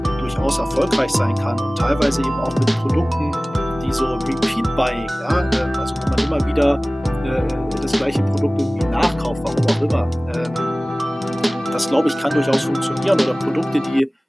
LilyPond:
<<
  \new Staff \with { instrumentName = "Synth bell" } { \time 4/4 \key e \minor \tempo 4 = 137 d'''4 b''4. c'''4 d'''8 | e'''4 c'''2 b''8 e'''8 | e'''4 d'''4. e'''4 fis'''8 | g'''4 e'''2 r4 |
r1 | r1 | e'''4 d'''4. e'''4 fis'''8 | g'''4 e'''2 r4 | }
  \new Staff \with { instrumentName = "String section" } { \time 4/4 \key e \minor << { r1 | r1 | r1 | r1 |
r1 | r1 | <b g'>1 | <c' g'>1 | } \\ { r1 | r1 | r1 | r1 |
r1 | r1 | e1~ | e1 | } >> }
  \new Staff \with { instrumentName = "Harp" } { \time 4/4 \key e \minor <b, g d' g'>8 r16 <b, g d' e'>8 r16 <b, g d' g'>8. r16 <b, g d' e'>4 r8 | <b, e c' a'>8 r16 <b, e c' a'>8 r16 <b, e c' g'>8. r16 <b, e c' a'>8. r16 <b, e c' a'>16 r16 | <b, g e' g'>8 r16 <b, g e' g'>8 r16 <b, g e' g'>8. r16 <b, g e' g'>4 r8 | <c g e' g'>8 r16 <c g e' g'>8 r16 <c g e' fis'>8. r16 <c g e' fis'>8. r16 <c g e' g'>16 r16 |
<b, g d' g'>8 r16 <b, g d' e'>8 r16 <b, g d' g'>8. r16 <b, g d' e'>4 r8 | <b, e c' a'>8 r16 <b, e c' a'>8 r16 <b, e c' g'>8. r16 <b, e c' a'>8. r16 <b, e c' a'>16 r16 | <b, g e' g'>8 r16 <b, g e' g'>8 r16 <b, g e' g'>8. r16 <b, g e' g'>4 r8 | <c g e' g'>8 r16 <c g e' g'>8 r16 <c g e' fis'>8. r16 <c g e' fis'>8. r16 <c g e' g'>16 r16 | }
  \new Staff \with { instrumentName = "808-style bass" } { \clef bass \time 4/4 \key e \minor g,,8. g,,4.~ g,,16 g,4. | a,,4.~ a,,16 a,8. e,4 r8 | e,,8. e,,4.~ e,,16 e,,4 r8 | c,4.~ c,16 c,8. c,4. |
g,,8. g,,4.~ g,,16 g,4. | a,,4.~ a,,16 a,8. e,4 r8 | r1 | r1 | }
  \new DrumStaff \with { instrumentName = "Drums" } \drummode { \time 4/4 hh4 hh8 hh32 hh32 hh32 hh32 <hh sn>8 hh8 hh8 hh8 | hh8 sn8 hh8 hh32 hh32 hh32 hh32 <hh sn>8 hh8 hh8 hh16 hh16 | hh4 hh8 hh32 hh32 hh32 hh32 <hh sn>8 hh8 hh8 hho8 | hh8 sn8 hh8 hh32 hh32 hh32 hh32 <hh sn>8 hh8 hh8 hh8 |
hh4 hh8 hh32 hh32 hh32 hh32 <hh sn>8 hh8 hh8 hho8 | hh8 sn8 hh8 <hh hho>32 hh32 hh32 hh32 <hh sn>8 hh8 hh8 hh16 hh16 | hh4 hh8 hh32 hh32 hh32 hh32 <hh sn>8 hh8 hh8 hho8 | hh8 sn8 hh8 hh32 hh32 hh32 hh32 <hh sn>8 hh8 hh8 hh8 | }
>>